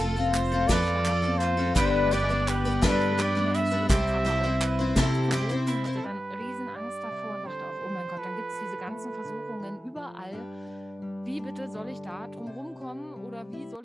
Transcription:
Already playing: F1 F3
0.00 C4 F4 A4
0.16 C4 F4 A4, shaker
0.31 C5, clap, closed hi-hat
0.35 C5
0.52 C4 F4 A4, shaker
0.67 F2 F3 C4 F4 D5, kick, snare, clap, closed hi-hat, shaker
0.71 A4 B4
0.88 clap
1.05 F3 C4 F4 A4, clap, closed hi-hat
1.22 C4 F4 A4, clap
1.38 C5, clap, closed hi-hat
1.43 F4
1.57 C4 F4 A4, clap
1.75 G1 G2 D3 G3 B3 D4 G4 B4, kick, clap, closed hi-hat, shaker
1.85 C5
1.91 B4
2.11 G3 B3 D4 G4 B4 D5, closed hi-hat
2.29 G3 B3 D4 B4, shaker
2.47 G4 B4, clap, closed hi-hat
2.65 G3 B3 D4 B4, shaker
2.81 G2 D3 G3 B3 D4 A4 B4, kick, snare, clap, closed hi-hat, shaker
3.01 clap
3.18 G3 B3 D4 G4 B4, clap, closed hi-hat
3.22 D5
3.35 G3 B3 D4 B4, clap
3.54 E4 E5, clap, closed hi-hat
3.71 G3 B3 D4 B4, clap
3.89 C2 C3 G3 C4 E4 G4 C5 E5, kick, clap, closed hi-hat, shaker
4.08 shaker
4.25 G3 C4 E4 G4 C5, closed hi-hat
4.43 C4 E4 C5, clap
4.61 B4, clap, closed hi-hat, shaker
4.79 C4 E4 C5
4.96 C3 G3 C4 E4 A4 C5, kick, snare, clap, closed hi-hat, shaker
5.14 shaker
5.31 G3 C4 E4 G4 C5, clap, closed hi-hat
5.49 C4 E4 C5, clap, shaker
5.67 E4, clap, closed hi-hat, shaker
5.85 C4 E4 C5, clap, shaker
5.96 A4
6.04 G2 G4 B4
6.41 G4
6.74 G3 D5
7.11 C3
7.45 D3 C5
7.81 E3
8.16 F3 A4 B4
8.52 A4
8.87 A3 B4
9.25 D3
9.60 E3
9.96 F3
10.31 G2 G3 D4 G4 B4
10.67 G4
11.02 G3
11.39 D4
11.75 D3
12.11 G4
12.46 C3 C5
12.81 G4
13.16 G3
13.53 E4

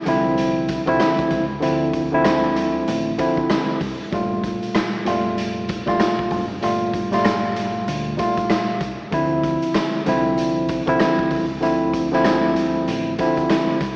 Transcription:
0.06 C2 D3 F3 C4 E4, closed hi-hat
0.38 closed hi-hat
0.68 kick, closed hi-hat
0.86 C2 D3 F3 C4 E4, kick, closed hi-hat
1.00 cross-stick, snare, closed hi-hat
1.19 kick, closed hi-hat
1.31 C#2, kick, closed hi-hat
1.60 D2 D3 F3 C4 E4, closed hi-hat
1.93 kick, closed hi-hat
2.12 D3 F3 C4 E4
2.25 cross-stick, snare, closed hi-hat
2.56 closed hi-hat
2.88 A1, closed hi-hat
3.18 D3 F3 C4 E4, kick, closed hi-hat
3.37 kick
3.50 cross-stick, snare, closed hi-hat
3.81 C2, kick, open hi-hat
4.11 G1 A#2 G3 A3 F4, kick, closed hi-hat
4.44 kick, closed hi-hat
4.62 closed hi-hat
4.75 cross-stick, snare, closed hi-hat
5.05 F1 A#2 G3 A3 F4, closed hi-hat
5.38 closed hi-hat
5.69 kick, closed hi-hat
5.85 F1 A#2 G3 A3 F4, kick, snare
6.00 cross-stick, snare, closed hi-hat
6.19 kick
6.31 F#1, kick, open hi-hat
6.61 G1 A#2 G3 A3 F4, closed hi-hat
6.94 kick, closed hi-hat
7.11 A#2 G3 A3 F4, snare, closed hi-hat
7.25 cross-stick, snare, closed hi-hat
7.56 closed hi-hat
7.88 D2, closed hi-hat
8.17 A#2 G3 A3 F4, kick, closed hi-hat
8.37 kick, closed hi-hat
8.50 cross-stick, snare, closed hi-hat
8.81 C2, kick, closed hi-hat
9.11 D2 D3 F3 C4 E4, kick, closed hi-hat
9.44 kick, closed hi-hat
9.62 closed hi-hat
9.74 cross-stick, snare, closed hi-hat
10.06 C2 D3 F3 C4 E4, closed hi-hat
10.38 closed hi-hat
10.69 kick, closed hi-hat
10.86 C2 D3 F3 C4 E4, kick, closed hi-hat
11.00 cross-stick, snare, closed hi-hat
11.19 kick
11.31 C#2, kick, open hi-hat
11.60 D2 D3 F3 C4 E4, closed hi-hat
11.93 kick, closed hi-hat
12.12 D3 F3 C4 E4, snare
12.24 cross-stick, snare, closed hi-hat
12.56 closed hi-hat
12.88 A1, closed hi-hat
13.18 D3 F3 C4 E4, kick, closed hi-hat
13.37 kick, closed hi-hat
13.49 cross-stick, snare, closed hi-hat
13.81 C2, kick, closed hi-hat

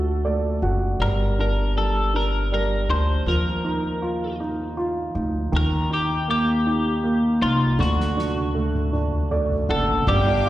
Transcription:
Already playing: D2 D3 A3 F#4 A4
0.25 A3 D5
0.62 F#1 F#4 F#5
1.00 G1 G3 A#4
1.39 D4 A#4
1.76 G3 A4
2.14 D4 A#4
2.52 G3 A#4
2.89 D2 D4 C5
3.26 D#2 F3 A#4
3.64 D#4
4.02 F4
4.40 D#4
4.77 F4
5.15 D2 D#4
5.52 D#2 D#3
5.57 A#4
5.90 D#4 G4
6.28 A#3 G4
6.66 D#4
7.04 A#3
7.42 C2 D#4 F4
7.79 D2 D3 F#4, snare
8.00 snare
8.17 D4, snare
8.36 high tom
8.55 A3, high tom
8.74 mid tom
8.93 D4, mid tom
9.12 mid tom
9.31 A3 D5, mid tom
9.50 floor tom
9.69 F#1 D4 A4 F#5, floor tom
9.88 floor tom
10.07 G1 G3 G4 A#4 F5 G5 D6, kick, crash
10.26 D4
10.45 F4, ride

